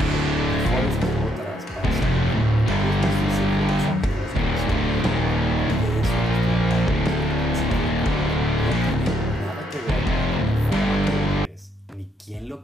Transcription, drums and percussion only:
0.00 kick loud
0.00 crash loud
0.66 kick loud
0.66 ride medium
1.01 snare loud
1.01 ride loud
1.67 ride medium
1.85 kick loud
2.02 kick loud
2.02 ride loud
2.68 ride medium
3.02 snare loud
3.02 ride loud
3.69 ride medium
4.04 kick loud
4.04 ride loud
4.36 kick loud
4.69 kick loud
4.69 ride medium
4.88 snare soft
5.04 snare loud
5.04 ride loud
5.70 ride medium
6.05 kick loud
6.05 ride loud
6.71 ride medium
6.88 kick loud
7.05 snare loud
7.05 ride loud
7.71 kick loud
7.71 ride medium
8.06 kick loud
8.06 ride medium
8.71 ride medium
9.06 snare loud
9.06 ride loud
9.72 ride medium
9.90 kick loud
10.07 kick loud
10.07 ride loud
10.72 ride medium
11.07 snare loud
11.07 ride loud

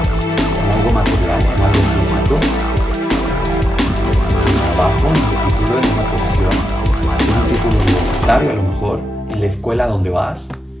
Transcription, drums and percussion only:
0.04 kick loud
0.04 closed hi-hat medium
0.04 ride medium
0.13 snare soft
0.21 closed hi-hat medium
0.21 ride medium
0.30 snare soft
0.38 snare loud
0.38 closed hi-hat medium
0.38 ride medium
0.47 closed hi-hat soft
0.55 closed hi-hat medium
0.55 ride medium
0.64 closed hi-hat soft
0.72 closed hi-hat medium
0.72 ride medium
0.81 closed hi-hat soft
0.89 kick loud
0.89 closed hi-hat medium
0.89 ride medium
1.06 snare loud
1.06 closed hi-hat medium
1.06 ride medium
1.15 kick medium
1.15 snare soft
1.23 snare soft
1.23 closed hi-hat medium
1.23 ride medium
1.32 snare medium
1.40 kick loud
1.40 closed hi-hat medium
1.40 ride medium
1.49 snare soft
1.58 kick medium
1.58 closed hi-hat medium
1.58 ride medium
1.66 snare soft
1.75 snare loud
1.75 closed hi-hat medium
1.75 ride medium
1.83 snare soft
1.83 snare medium
1.83 closed hi-hat soft
1.92 closed hi-hat medium
1.92 ride medium
2.00 snare soft
2.00 closed hi-hat soft
2.09 closed hi-hat medium
2.09 ride medium
2.17 closed hi-hat soft
2.26 kick loud
2.26 snare medium
2.26 closed hi-hat medium
2.26 ride medium
2.34 snare medium
2.43 snare loud
2.43 closed hi-hat medium
2.43 open hi-hat medium
2.43 ride medium
2.60 closed hi-hat medium
2.60 ride medium
2.77 kick loud
2.77 closed hi-hat medium
2.77 ride medium
2.85 snare soft
2.94 closed hi-hat medium
2.94 ride medium
3.02 snare soft
3.11 snare loud
3.11 closed hi-hat medium
3.11 ride medium
3.20 closed hi-hat soft
3.28 closed hi-hat medium
3.28 ride medium
3.37 closed hi-hat soft
3.45 closed hi-hat medium
3.45 ride medium
3.54 closed hi-hat soft
3.62 kick loud
3.62 closed hi-hat medium
3.62 ride medium
3.79 snare loud
3.79 closed hi-hat medium
3.79 ride loud
3.79 ride medium
3.88 kick medium
3.88 snare soft
3.96 snare soft
3.96 closed hi-hat medium
3.96 ride medium
4.05 snare medium
4.13 kick loud
4.13 closed hi-hat loud
4.13 ride medium
4.22 snare soft
4.30 kick medium
4.30 closed hi-hat medium
4.30 ride medium
4.39 snare soft
4.47 snare loud
4.47 closed hi-hat medium
4.47 ride medium
4.56 snare soft
4.56 snare medium
4.56 closed hi-hat soft
4.64 snare loud
4.64 closed hi-hat medium
4.64 ride medium
4.73 snare loud
4.73 closed hi-hat soft
4.73 ride medium
4.81 closed hi-hat medium
4.81 ride medium
4.90 closed hi-hat soft
4.98 kick loud
4.98 snare medium
4.98 closed hi-hat medium
4.98 ride medium
5.07 snare medium
5.15 snare loud
5.15 closed hi-hat medium
5.15 open hi-hat medium
5.15 ride medium
5.33 closed hi-hat medium
5.33 ride medium
5.50 kick loud
5.50 closed hi-hat loud
5.50 ride medium
5.58 snare soft
5.67 closed hi-hat medium
5.67 ride medium
5.75 snare soft
5.84 snare loud
5.84 closed hi-hat loud
5.84 ride medium
5.92 closed hi-hat soft
6.01 closed hi-hat medium
6.01 ride medium
6.09 closed hi-hat soft
6.18 closed hi-hat medium
6.18 ride medium
6.26 closed hi-hat soft
6.35 kick loud
6.35 closed hi-hat medium
6.35 ride medium
6.52 snare loud
6.52 closed hi-hat loud
6.52 ride medium
6.60 kick medium
6.60 snare soft
6.69 closed hi-hat medium
6.69 ride medium
6.78 snare soft
6.86 kick loud
6.86 closed hi-hat loud
6.86 ride medium
6.95 snare soft
7.03 kick medium
7.03 closed hi-hat medium
7.03 ride medium
7.12 snare soft
7.20 snare loud
7.20 closed hi-hat medium
7.20 ride medium
7.29 snare soft
7.29 snare medium
7.29 closed hi-hat soft
7.37 closed hi-hat medium
7.37 ride medium
7.46 snare soft
7.46 closed hi-hat soft
7.54 snare loud
7.54 closed hi-hat loud
7.54 ride medium
7.63 closed hi-hat soft
7.71 kick loud
7.71 snare loud
7.71 closed hi-hat medium
7.71 ride medium
7.80 snare loud
7.80 ride medium
7.88 snare loud
7.88 closed hi-hat loud
7.88 ride medium
7.97 snare loud
7.97 closed hi-hat soft
7.97 ride medium
8.05 snare loud
8.05 closed hi-hat medium
8.05 ride medium
8.14 snare loud
8.14 ride medium
8.22 kick loud
8.22 clap medium

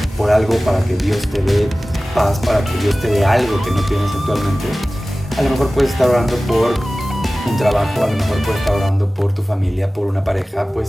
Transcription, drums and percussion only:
0.03 kick loud
0.03 open hi-hat medium
0.51 snare loud
0.51 open hi-hat medium
1.00 kick medium
1.00 snare medium
1.11 snare medium
1.24 kick medium
1.35 kick medium
1.47 snare medium
1.59 mid tom medium
1.71 floor tom medium
1.83 floor tom medium
1.94 kick loud
1.94 open hi-hat medium
2.19 open hi-hat medium
2.43 snare medium
2.43 open hi-hat medium
2.67 open hi-hat medium
2.79 snare soft
2.91 kick loud
2.91 open hi-hat medium
3.15 open hi-hat medium
3.39 snare medium
3.39 open hi-hat medium
3.64 open hi-hat medium
3.76 snare soft
3.87 kick loud
3.87 open hi-hat medium
4.12 open hi-hat soft
4.35 snare loud
4.35 open hi-hat medium
4.60 open hi-hat medium
4.72 snare soft
4.83 kick loud
4.83 open hi-hat medium
5.07 open hi-hat medium
5.32 snare loud
5.32 open hi-hat medium
5.56 open hi-hat medium
5.80 kick loud
5.80 open hi-hat medium
6.04 open hi-hat medium
6.28 snare medium
6.28 open hi-hat medium
6.52 open hi-hat medium
6.76 kick loud
6.76 open hi-hat medium
7.01 open hi-hat medium
7.24 snare loud
7.24 open hi-hat medium
7.48 open hi-hat medium
7.71 kick loud
7.71 open hi-hat medium
7.96 open hi-hat medium
8.19 snare loud
8.19 open hi-hat medium
8.44 open hi-hat medium
8.67 kick loud
8.67 open hi-hat medium

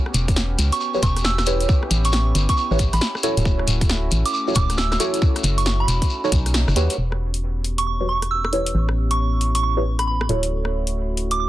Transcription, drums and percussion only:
0.06 cross-stick medium
0.14 closed hi-hat loud
0.14 shekere medium
0.28 kick loud
0.28 closed hi-hat medium
0.28 shekere soft
0.36 snare loud
0.36 shekere soft
0.59 closed hi-hat loud
0.59 shekere medium
0.72 closed hi-hat medium
0.72 shekere soft
0.80 shekere medium
0.94 shekere soft
1.03 kick loud
1.03 closed hi-hat loud
1.03 shekere medium
1.17 cross-stick soft
1.17 closed hi-hat medium
1.17 shekere soft
1.24 snare loud
1.24 shekere medium
1.38 cross-stick medium
1.38 snare medium
1.38 shekere soft
1.46 closed hi-hat loud
1.46 shekere loud
1.60 closed hi-hat medium
1.60 shekere soft
1.69 kick loud
1.69 shekere medium
1.83 cross-stick medium
1.91 closed hi-hat loud
1.91 shekere medium
2.04 closed hi-hat medium
2.04 shekere soft
2.12 snare loud
2.12 shekere soft
2.35 closed hi-hat loud
2.35 shekere medium
2.49 kick medium
2.49 closed hi-hat medium
2.49 shekere soft
2.57 shekere medium
2.72 shekere soft
2.79 kick loud
2.79 closed hi-hat loud
2.79 shekere medium
2.93 cross-stick soft
2.93 closed hi-hat medium
2.93 shekere soft
3.01 snare loud
3.01 closed hi-hat medium
3.01 shekere medium
3.15 cross-stick medium
3.15 shekere soft
3.23 closed hi-hat loud
3.23 shekere medium
3.37 closed hi-hat medium
3.37 shekere soft
3.45 kick loud
3.45 shekere soft
3.59 cross-stick medium
3.68 closed hi-hat loud
3.68 shekere medium
3.81 kick loud
3.81 closed hi-hat medium
3.81 shekere soft
3.90 snare loud
3.90 shekere soft
4.11 closed hi-hat loud
4.11 shekere medium
4.26 closed hi-hat medium
4.26 shekere soft
4.34 shekere soft
4.48 shekere soft
4.55 kick loud
4.55 closed hi-hat loud
4.55 shekere medium
4.70 cross-stick soft
4.70 closed hi-hat medium
4.70 shekere soft
4.77 snare loud
4.77 shekere soft
4.92 cross-stick medium
4.92 snare medium
4.92 shekere soft
5.00 closed hi-hat loud
5.00 shekere medium
5.14 closed hi-hat medium
5.14 shekere soft
5.22 kick loud
5.22 shekere soft
5.36 cross-stick medium
5.36 closed hi-hat soft
5.36 shekere soft
5.44 closed hi-hat loud
5.44 shekere medium
5.58 closed hi-hat medium
5.58 shekere soft
5.66 snare loud
5.66 shekere soft
5.88 closed hi-hat loud
5.88 shekere medium
6.02 kick medium
6.02 closed hi-hat medium
6.02 shekere soft
6.10 shekere medium
6.24 shekere soft
6.32 kick loud
6.32 closed hi-hat loud
6.32 shekere medium
6.46 cross-stick medium
6.46 closed hi-hat medium
6.46 shekere soft
6.54 snare loud
6.54 closed hi-hat medium
6.54 shekere medium
6.68 cross-stick medium
6.68 shekere soft
6.76 closed hi-hat loud
6.76 shekere medium
6.90 closed hi-hat medium
6.90 shekere soft
7.12 cross-stick medium
7.34 closed hi-hat medium
7.64 closed hi-hat soft
7.78 closed hi-hat medium
8.22 cross-stick soft
8.22 closed hi-hat medium
8.45 cross-stick medium
8.53 closed hi-hat soft
8.66 closed hi-hat medium
8.89 cross-stick medium
9.11 closed hi-hat medium
9.41 closed hi-hat soft
9.55 closed hi-hat medium
9.99 cross-stick medium
9.99 closed hi-hat medium
10.21 cross-stick medium
10.29 closed hi-hat soft
10.43 closed hi-hat medium
10.65 cross-stick medium
10.87 closed hi-hat medium
11.17 closed hi-hat soft
11.31 closed hi-hat medium

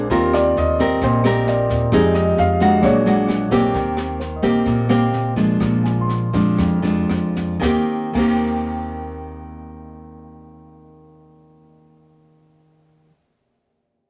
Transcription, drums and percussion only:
0.10 kick medium
0.10 snare soft
0.10 shaker medium
0.33 cross-stick medium
0.33 snare soft
0.33 shaker soft
0.56 snare soft
0.56 shaker medium
0.79 kick soft
0.79 snare soft
0.79 shaker medium
1.01 kick medium
1.01 snare soft
1.01 shaker medium
1.24 cross-stick medium
1.24 snare soft
1.24 shaker soft
1.47 snare soft
1.47 shaker medium
1.69 kick soft
1.69 snare soft
1.69 shaker medium
1.92 kick medium
1.92 cross-stick medium
1.92 snare soft
1.92 shaker medium
2.14 snare soft
2.14 shaker soft
2.37 snare soft
2.60 kick soft
2.60 snare soft
2.60 shaker medium
2.83 kick medium
2.83 cross-stick medium
2.83 snare soft
2.83 shaker medium
3.06 snare soft
3.06 shaker soft
3.29 cross-stick medium
3.29 snare soft
3.52 kick soft
3.52 snare soft
3.52 shaker medium
3.74 kick medium
3.74 snare soft
3.74 shaker medium
3.97 cross-stick medium
3.97 snare soft
3.97 shaker soft
4.20 snare soft
4.43 kick soft
4.43 snare soft
4.43 shaker medium
4.66 kick medium
4.66 snare soft
4.66 shaker medium
4.89 cross-stick medium
4.89 snare soft
4.89 shaker soft
5.13 snare soft
5.36 kick soft
5.36 snare soft
5.36 shaker medium
5.60 kick medium
5.60 cross-stick medium
5.60 snare soft
5.60 shaker medium
5.84 snare soft
5.84 shaker soft
6.09 snare soft
6.09 shaker medium
6.33 kick soft
6.33 snare soft
6.33 shaker medium
6.58 kick medium
6.58 cross-stick medium
6.58 snare soft
6.58 shaker medium
6.84 snare soft
6.84 shaker soft
7.10 cross-stick medium
7.10 snare soft
7.35 kick soft
7.35 snare soft
7.35 shaker medium
7.61 kick medium
7.61 snare medium
7.61 shaker medium
8.15 kick medium
8.15 crash medium
8.15 shaker medium

